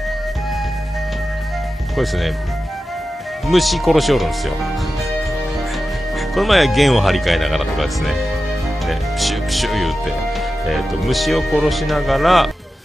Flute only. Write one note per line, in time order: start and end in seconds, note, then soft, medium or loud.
0.00 0.31 D#5 medium
0.35 0.90 G#5 loud
0.93 1.47 D#5 medium
1.51 1.68 F5 medium
1.89 2.43 D#5 medium
2.47 2.64 F5 medium
2.66 2.84 G5 medium
2.85 3.21 F5 medium
3.24 3.41 D#5 medium
3.43 3.97 A#5 loud
4.01 4.55 F5 medium
4.58 4.76 G5 medium
4.97 5.51 D#5 medium
5.54 5.72 F5 medium
5.74 6.47 D#5 medium
6.51 7.05 G#5 loud
7.08 7.63 D#5 medium
7.66 7.84 F5 medium
8.05 8.59 D#5 medium
8.62 8.80 F5 medium
8.81 8.99 G5 medium
9.01 9.37 F5 medium
9.39 9.57 D#5 medium
9.58 10.13 A#5 loud
10.16 10.70 F5 medium
10.74 10.91 G5 medium
11.12 11.66 D#5 medium
11.70 11.87 F5 medium
11.89 12.51 D#5 medium